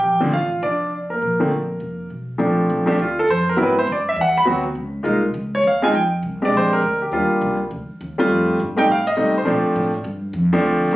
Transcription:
0.00 0.30 A#1 medium
0.00 0.21 G4 medium
0.00 0.19 G5 medium
0.20 0.31 D3 medium
0.20 0.31 F3 medium
0.20 0.31 A3 medium
0.20 0.31 C4 medium
0.33 0.60 A1 medium
0.33 0.62 F4 medium
0.33 0.61 F5 medium
0.63 1.19 F1 medium
0.63 0.92 D4 medium
0.63 0.90 D5 medium
1.10 2.08 A#3 soft
1.10 2.06 A#4 medium
1.22 1.78 A#1 medium
1.40 1.50 D3 medium
1.40 1.50 F3 medium
1.40 1.50 A3 medium
1.40 1.50 C4 medium
1.80 2.08 F1 medium
2.10 2.38 B1 medium
2.38 2.68 A#1 medium
2.38 2.83 F3 medium
2.38 2.83 A3 medium
2.38 2.83 C4 soft
2.38 2.83 D4 medium
2.69 2.98 A#1 medium
2.86 2.97 F3 medium
2.86 2.97 A3 medium
2.86 2.97 C4 medium
2.86 2.97 D4 medium
2.86 3.00 G4 medium
2.99 3.27 D2 medium
2.99 3.18 F4 medium
3.19 3.29 A4 medium
3.29 3.57 F2 medium
3.29 3.47 C5 medium
3.49 3.59 A#4 medium
3.56 3.86 G#2 medium
3.56 3.73 F#3 medium
3.56 3.74 B3 medium
3.56 3.74 C4 medium
3.56 3.74 E4 medium
3.63 3.78 B4 medium
3.79 3.88 C5 medium
3.87 4.16 F#2 medium
3.92 4.07 D5 medium
4.09 4.18 E5 medium
4.16 4.45 E2 medium
4.21 4.37 F#5 medium
4.37 4.43 B5 loud
4.45 4.75 D2 medium
4.45 4.62 F#3 medium
4.45 4.62 B3 medium
4.45 4.63 C4 medium
4.45 4.63 F#4 medium
4.75 5.04 C#2 medium
5.03 5.33 C2 medium
5.03 5.20 G#3 medium
5.03 5.20 A#3 medium
5.03 5.21 D#4 medium
5.03 5.21 F4 medium
5.34 5.63 C#2 medium
5.55 5.65 C#5 medium
5.64 5.93 D#2 medium
5.64 5.83 F5 medium
5.82 5.92 G#3 medium
5.82 5.92 C4 medium
5.82 5.93 D#4 medium
5.82 5.93 F4 medium
5.82 5.94 G#5 medium
5.93 6.22 F2 medium
5.93 6.05 G5 medium
6.23 6.51 C2 medium
6.42 6.80 G#3 medium
6.42 6.80 C4 medium
6.42 6.80 D4 medium
6.42 6.80 G4 medium
6.42 6.54 D5 medium
6.52 6.81 A#1 medium
6.57 6.72 C5 medium
6.73 6.99 A#4 medium
6.82 7.11 D2 medium
7.02 7.12 G4 medium
7.12 7.28 D#2 medium
7.12 7.56 G3 medium
7.12 7.56 A#3 medium
7.12 7.56 D4 medium
7.12 7.56 F4 medium
7.30 muted upright bass stroke soft
7.41 7.70 C2 medium
7.71 7.87 D2 medium
7.90 muted upright bass stroke soft
8.01 8.29 D#2 medium
8.18 8.56 G3 medium
8.18 8.57 A3 medium
8.18 8.57 C4 medium
8.18 8.57 F4 medium
8.30 8.58 F2 medium
8.60 8.88 G2 medium
8.76 8.87 G3 medium
8.76 8.87 A3 medium
8.76 8.87 C4 medium
8.76 8.87 D#4 medium
8.76 8.89 G5 loud
8.89 9.17 A2 medium
8.89 9.07 F5 medium
9.07 9.34 D#5 medium
9.17 9.46 C3 medium
9.17 9.33 G3 medium
9.17 9.33 A3 medium
9.17 9.33 C4 medium
9.17 9.34 D#4 medium
9.38 9.48 C5 medium
9.45 9.64 A#2 medium
9.45 9.90 F3 medium
9.45 9.90 A3 medium
9.45 9.90 C4 medium
9.45 9.90 D4 medium
9.65 muted upright bass stroke soft
9.76 10.04 A2 loud
10.04 10.33 G2 medium
10.33 10.61 F2 medium
10.53 10.91 F3 medium
10.53 10.91 A3 medium
10.53 10.91 C4 medium
10.53 10.92 D4 medium
10.62 10.91 D2 medium
10.91 10.95 C2 medium

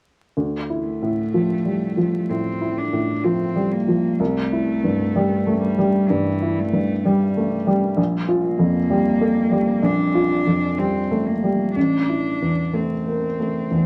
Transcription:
0.37 2.25 D2 soft
0.70 1.21 E4 soft
0.86 2.31 A3 medium
1.02 1.53 A2 soft
1.34 1.85 F3 soft
1.65 1.98 G3 soft
1.97 2.48 F3 soft
2.29 2.80 A2 soft
2.29 2.79 C4 medium
2.61 3.12 E4 soft
2.78 3.25 D4 soft
2.93 3.43 A2 soft
3.24 3.75 F3 soft
3.24 3.73 C4 soft
3.56 3.88 G3 soft
3.72 4.20 A#3 soft
3.88 4.20 F3 soft
4.19 6.06 C2 soft
4.19 5.60 A3 medium
4.52 5.03 E4 soft
4.84 5.34 G2 soft
5.16 5.66 G3 soft
5.47 5.78 A3 soft
5.60 6.10 G3 medium
5.78 6.29 G3 soft
6.09 6.60 G2 soft
6.09 6.60 E3 medium
6.42 6.92 E4 soft
6.58 7.07 A3 medium
6.73 7.23 G2 soft
7.05 7.55 G3 soft
7.05 7.99 G3 medium
7.37 7.68 A3 soft
7.67 7.98 G3 soft
7.97 9.79 A#1 soft
8.28 8.78 F4 soft
8.45 9.86 A#3 medium
8.59 9.09 F2 soft
8.90 9.40 G3 soft
9.21 9.53 A4 soft
9.51 10.02 G3 soft
9.82 11.71 A#1 soft
9.82 10.79 D4 medium
10.15 10.66 F4 soft
10.47 10.98 F2 soft
10.78 11.30 G3 soft
10.78 11.27 C4 soft
11.11 11.43 A3 soft
11.26 11.74 A#3 soft
11.43 11.76 G3 soft
11.75 13.67 A1 soft
11.75 12.76 D4 soft
12.09 12.61 E4 soft
12.42 12.94 E2 soft
12.73 13.25 A3 soft
12.73 13.86 C4 soft
13.07 13.39 A#3 soft
13.40 13.86 A3 soft
13.71 13.86 E2 soft

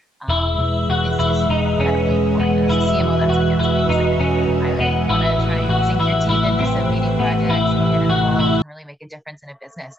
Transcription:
0.29 0.55 E1 medium
0.29 5.06 E3 medium
0.29 5.06 G#3 medium
0.29 0.89 E4 medium
0.29 2.67 G#4 medium
0.29 7.46 B4 medium
0.59 0.85 E1 medium
0.89 1.16 E1 medium
0.89 1.19 F#4 medium
1.19 1.46 E1 medium
1.19 1.49 E4 medium
1.49 1.75 E1 medium
1.49 1.79 D#4 medium
1.79 2.05 E1 medium
1.79 2.39 C#4 medium
2.09 2.36 E1 medium
2.39 2.66 E1 medium
2.39 2.69 B3 medium
2.68 2.95 E1 medium
2.68 3.29 E4 medium
2.68 5.07 F#4 medium
2.99 3.25 E1 medium
3.28 3.55 E1 medium
3.28 3.59 F#4 medium
3.59 3.85 E1 medium
3.59 3.89 E4 medium
3.88 4.15 E1 medium
3.88 4.19 D#4 medium
4.19 4.45 E1 medium
4.19 4.79 C#4 medium
4.49 4.75 E1 medium
4.79 5.06 E1 medium
4.79 5.09 B3 medium
5.09 5.36 A1 medium
5.09 8.62 C3 medium
5.09 8.62 E3 medium
5.09 8.62 A3 medium
5.09 5.69 E4 medium
5.38 5.65 A1 medium
5.69 5.96 A1 medium
5.69 5.99 F#4 medium
5.99 6.26 A1 medium
5.99 6.28 E4 medium
6.29 6.55 A1 loud
6.29 6.59 E4 medium
6.59 6.86 A1 medium
6.59 7.19 C4 medium
6.89 7.16 A1 medium
7.19 7.46 A1 medium
7.19 7.49 B3 medium
7.49 7.76 A1 medium
7.49 8.62 E4 medium
7.49 8.09 E4 medium
7.79 8.06 A1 medium
8.09 8.36 A1 medium
8.09 8.39 F#4 medium
8.39 8.62 A1 medium
8.39 8.62 E4 medium

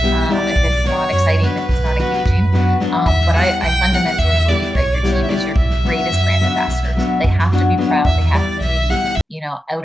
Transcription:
0.00 0.24 B1 loud
0.00 0.25 G3 medium
0.00 0.26 B3 medium
0.00 0.26 E4 medium
0.00 0.22 E5 loud
0.00 0.25 E5 loud
0.00 snare soft
0.04 0.26 G4 loud
0.24 0.30 E5 medium
0.24 0.34 E5 medium
0.28 0.51 G3 medium
0.28 0.52 B3 medium
0.28 0.52 E4 medium
0.28 0.52 G4 loud
0.28 0.87 D5 medium
0.28 snare soft
0.32 0.88 D5 loud
0.56 0.90 B1 loud
0.56 kick medium
0.70 snare soft
0.84 1.08 F#3 medium
0.84 1.08 B3 medium
0.84 1.08 D4 medium
0.84 1.09 F#4 medium
0.84 1.45 C#5 loud
0.84 1.43 C#5 medium
0.84 snare soft
1.11 1.47 F#2 loud
1.11 snare soft
1.41 1.64 F#3 medium
1.41 1.65 B3 medium
1.41 1.65 D4 medium
1.41 1.65 F#4 medium
1.41 2.81 B4 medium
1.41 snare soft
1.56 snare soft
1.69 2.03 B1 medium
1.69 kick medium
1.69 snare soft
1.84 snare soft
1.98 2.21 F#3 medium
1.98 2.21 B3 medium
1.98 2.22 D4 medium
1.98 2.22 F#4 medium
1.98 snare soft
2.13 snare soft
2.26 2.74 F#2 loud
2.26 kick loud
2.53 2.75 F#3 medium
2.53 2.76 B3 loud
2.53 2.76 D4 loud
2.53 2.76 F#4 loud
2.53 snare soft
2.80 3.02 F#3 medium
2.80 3.03 B3 medium
2.80 3.03 D4 medium
2.80 3.03 F#4 loud
2.80 snare soft
3.05 3.40 E2 loud
3.05 3.33 E5 medium
3.05 3.34 E5 loud
3.05 kick medium
3.21 snare soft
3.35 3.58 G3 medium
3.35 3.59 B3 medium
3.35 3.59 E4 medium
3.35 3.59 G4 medium
3.35 3.60 F#5 loud
3.35 3.61 F#5 loud
3.35 snare soft
3.62 3.96 B1 loud
3.62 3.91 G5 medium
3.62 3.96 G5 loud
3.62 snare soft
3.91 4.14 G3 medium
3.91 4.15 B3 medium
3.91 4.15 E4 medium
3.91 4.15 G4 medium
3.91 4.19 F#5 medium
3.91 4.20 F#5 loud
3.91 snare soft
4.05 snare soft
4.18 4.53 E2 loud
4.18 4.50 E5 loud
4.18 4.49 E5 medium
4.18 kick medium
4.18 snare soft
4.33 snare soft
4.48 4.71 G3 medium
4.48 4.71 B3 medium
4.48 4.71 E4 medium
4.48 4.72 G4 medium
4.48 4.75 D5 loud
4.48 4.75 D5 medium
4.48 snare soft
4.62 snare soft
4.74 5.23 B1 loud
4.74 4.92 C#5 medium
4.74 4.96 C#5 medium
4.74 kick loud
4.94 5.13 D5 medium
4.94 5.12 D5 medium
5.03 5.25 G3 medium
5.03 5.25 B3 medium
5.03 5.26 E4 medium
5.03 5.26 G4 medium
5.03 snare soft
5.12 5.23 C#5 medium
5.12 5.31 C#5 medium
5.23 5.31 E5 medium
5.23 5.30 E5 medium
5.29 5.51 G3 medium
5.29 5.51 B3 medium
5.29 5.52 E4 medium
5.29 5.52 G4 medium
5.29 5.56 D5 medium
5.29 snare soft
5.55 5.89 B1 loud
5.55 7.21 E5 medium
5.55 7.21 E5 loud
5.55 kick loud
5.70 snare soft
5.84 6.07 F#3 medium
5.84 6.07 B3 medium
5.84 6.07 D4 soft
5.84 6.08 F#4 medium
5.84 snare soft
6.11 6.46 F#2 loud
6.11 snare soft
6.41 6.63 F#3 medium
6.41 6.64 B3 medium
6.41 6.64 D4 medium
6.41 6.65 F#4 medium
6.41 snare soft
6.56 snare soft
6.67 7.01 B1 medium
6.67 snare soft
6.83 snare soft
6.97 7.19 F#3 medium
6.97 7.20 B3 medium
6.97 7.20 D4 medium
6.97 7.21 F#4 medium
6.97 snare soft
7.24 7.73 F#2 loud
7.24 kick medium
7.39 snare soft
7.52 7.74 F#3 medium
7.52 7.74 B3 medium
7.52 7.75 D4 medium
7.52 7.75 F#4 loud
7.52 snare soft
7.78 8.00 F#3 medium
7.78 8.00 B3 medium
7.78 8.01 D4 medium
7.78 8.01 F#4 loud
7.78 snare soft
8.04 8.38 E2 loud
8.04 8.25 E5 medium
8.04 8.26 E5 loud
8.04 kick loud
8.20 snare soft
8.27 8.36 E5 medium
8.27 8.34 E5 medium
8.33 8.56 G3 medium
8.33 8.56 B3 medium
8.33 8.57 E4 medium
8.33 8.57 G4 medium
8.33 8.60 D5 medium
8.33 8.61 D5 medium
8.33 snare soft
8.60 8.94 B1 loud
8.60 8.91 E5 loud
8.60 8.89 E5 medium
8.60 snare soft
8.89 9.12 G3 medium
8.89 9.12 B3 medium
8.89 9.13 E4 medium
8.89 9.13 G4 medium
8.89 9.17 F#5 loud
8.89 9.17 F#5 medium
8.89 snare soft
9.04 snare soft
9.15 9.21 E2 medium
9.15 9.21 E5 loud
9.15 kick medium
9.15 snare soft

